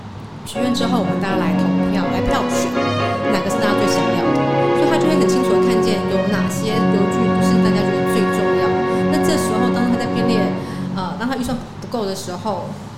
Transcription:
0.54 F#1 F#2 A#3 C#4 F#4 A#4 C#5 F#5
0.80 A#3 C#4 F#4 A#4 C#5 F#5
1.04 A#3 C#4 F4 F#4 A#4 C#5 F#5
1.28 F#1 F#2 A#3 C#4 D#4 F#4 A#4 C#5 F#5
1.53 A#3 C#4 F#4 A#4 C#5 F#5
1.77 A#3 C#4 F#4 A#4 C#5 F#5
2.02 G#1 G#2 B3 C#4 F4 G#4 B4 C#5 F5
2.26 C#4 F4 G#4 C#5 F5
2.51 C#4 F4 G#4 C#5 F5
2.74 G#1 G#2 C#4 F4 G#4 C#5 D#5 F5
2.98 C#4 F4 G#4 C#5 F5
3.23 C#4 F4 G#4 B4 C#5 F5
3.48 A#1 A#2 C#4 F#4 A#4 C#5 F#5
3.73 F#4
3.97 F4
4.22 C#2 C#3 B3 C#4 D#4 G#4 B4 C#5 G#5
4.48 F4
5.01 F#1 F#2 A#3 C#4 F#4 A#4 C#5 F#5
5.26 F#2
5.42 F#2
5.51 F#2
5.59 F#2
5.67 F#2
5.76 F#2
5.83 F#2 A#4
5.92 F#2
6.00 F#2
6.08 F#2 D#5
6.18 F#2
6.27 F#2
6.35 F#2 C#5
6.43 F#2
6.53 F#2
6.67 F#1 F#2 A#3 C#4 F#4 A#4 C#5 F#5
6.75 F#2
6.82 F#2
6.89 F#2
6.96 F#2
7.04 F#2
7.11 F#2
7.18 F#2
7.26 F#2
7.33 F#2
7.40 F#2
7.47 F#2
7.54 F#2
7.62 F#2
7.69 F#2
7.76 F#2
7.84 F#2
7.91 F#2
7.99 F#2
8.06 F#2
8.13 F#2
8.21 F#2
8.28 F#2
8.36 F#2
8.43 F#2
8.50 F#2
8.58 F#2
8.65 F#2
8.73 F#2
8.80 F#2
8.87 F#2
8.94 F#2
9.01 F#2
9.08 F#2
9.15 F#2
9.22 F#2
9.30 F#2
9.37 F#2
9.45 F#2
9.52 F#2
9.59 F#2
9.67 F#2
9.74 F#2
9.82 F#2
9.89 F#2
9.97 F#2
10.03 F#2
10.11 F#2
10.18 F#2
10.26 F#2
10.33 F#2
10.40 F#2
10.47 F#2

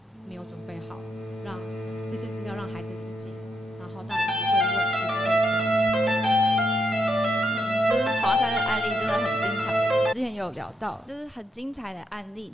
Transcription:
0.14 A2
4.11 A2 A5
4.28 G5
4.60 F5
4.93 E5
5.09 D5
5.25 E5
5.43 F5
5.59 E5
5.93 C5
6.07 A5
6.24 G5
6.57 F5
6.92 E5
7.08 D5
7.24 E5
7.42 F5
7.57 E5
7.90 C5
8.06 A2 A5
8.23 G5
8.56 F5
8.90 E5
9.08 D5
9.25 E5
9.42 F5
9.59 E5
9.90 C5
10.05 A5

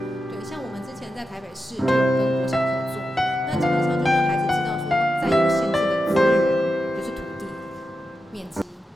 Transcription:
Already playing: B2 G3 D4 G4
1.79 C3 G3 C4
1.85 E4 C5
2.53 E5
3.17 F#5
3.53 D3 F3
3.57 B3 D4
3.62 F5
4.05 G5
4.49 F#5
4.91 F5
5.22 E3 G3
5.27 C4 G4
5.32 E5
5.74 D5
6.07 E3 G3 C4
6.13 G4 C5
8.56 G2 G3

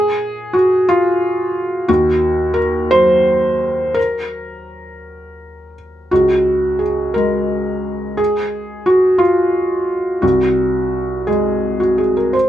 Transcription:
Already playing: A#3 G#4
0.53 F#4
0.89 F4
1.88 D#2 F#4
2.54 A#4
2.91 F#3 C5
3.94 A#4
6.11 C#2 F#4
6.79 G#4
7.14 G#3 A#4
8.17 G#4
8.86 F#4
9.18 F4
10.22 C2 F#4
11.27 G#3 G#4
11.80 F#4
11.98 G#4
12.17 A#4
12.33 C5

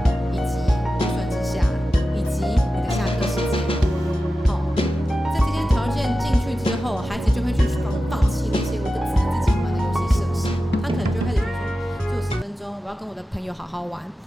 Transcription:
Already playing: A#3 D#5
0.04 B1 F3 A#3 C#4 D#4 A#4 F5, kick, closed hi-hat
0.37 F#5, closed hi-hat
0.68 A#1 G#5, kick, closed hi-hat
0.85 A#5
0.99 F3 A#3 C#4 D#4 F#5, snare, closed hi-hat
1.31 C#5, closed hi-hat
1.62 B1, kick, closed hi-hat
1.93 C#2 F3 B3 C#4 D#4 B4, kick, closed hi-hat
2.25 D#5, closed hi-hat
2.42 F5
2.57 B1 G#5, kick, closed hi-hat
2.74 F#5
2.87 A#1 G#3 A#3 D4 F4 A#4 F5, snare
3.05 D#5, snare
3.21 D5, snare
3.37 A#4, snare
3.50 D2, snare
3.68 snare
3.81 D#2 F#3 C#4 D#4 F4 C#5, kick, crash
4.13 closed hi-hat
4.45 C#2, kick, closed hi-hat
4.75 D#2 B2 F#3 G3 B3 C#4 D#4 B4, snare, closed hi-hat
4.83 G3
5.08 G5, closed hi-hat
5.25 A#5
5.39 G1 C#6, kick, closed hi-hat
5.57 B5
5.70 G#1 B2 D#3 F#3 A#3 B3 C#4 A#4 A#5, kick, closed hi-hat
5.88 G#5
6.02 F#5, closed hi-hat
6.19 A#5
6.33 F#1, kick, closed hi-hat
6.65 snare, closed hi-hat
6.96 closed hi-hat
7.27 B1, kick, closed hi-hat
7.58 C#2 D#3 F#3 B3 C#4 D#4 B4, kick, closed hi-hat
7.90 closed hi-hat
8.22 B1, kick, closed hi-hat
8.53 snare, closed hi-hat
8.85 F#5, closed hi-hat
8.96 G5
9.01 G#5
9.16 F1 B5, kick, closed hi-hat
9.27 A5
9.32 A#5
9.47 F#1 F3 G#3 A#3 F4 G#4 G#5, kick, closed hi-hat
9.64 F#5
9.79 A#5, closed hi-hat
9.96 C#6
10.11 F1, kick, closed hi-hat
10.44 snare
10.73 high tom
10.89 mid tom
11.05 F1, mid tom
11.21 floor tom
11.36 F#1 C#4 F4 A#4, kick, closed hi-hat
11.67 closed hi-hat
12.00 F#1 G#4, closed hi-hat
12.30 A#1 D4 F#4, cross-stick, closed hi-hat

